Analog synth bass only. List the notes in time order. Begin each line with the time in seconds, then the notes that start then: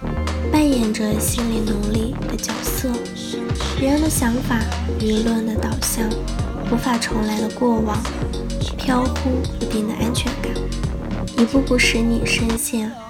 0.17 D#2
0.56 D#1
1.28 D#1
1.67 F#1
2.66 F#1
3.61 C#2
4.05 F#1
4.60 D#2
5.00 D#1
5.72 D#1
6.11 F#1
7.11 F#1
8.33 F#1
9.05 D#2
9.44 D#1
10.16 D#1
10.55 F#1
11.55 F#1
11.67 F#1
12.39 G#1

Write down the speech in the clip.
扮演着心理奴隶的角色。别人的想法、舆论的导向、无法重来的过往、飘忽不定的安全感，一步步使你深陷